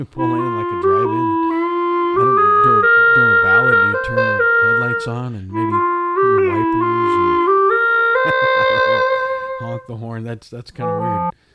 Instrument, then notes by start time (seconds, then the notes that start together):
clarinet
0.18 E4
0.40 F4
0.83 G4
1.05 E4
1.51 E4
1.62 F4
2.16 G4
2.38 G#4
2.83 A#4
3.72 A#4
3.94 C5
4.17 C5
4.40 A#4
5.52 E4
5.71 F4
6.17 G4
6.38 E4
6.82 F4
7.47 G4
7.70 A#4
8.15 C5
10.77 E3
10.99 F3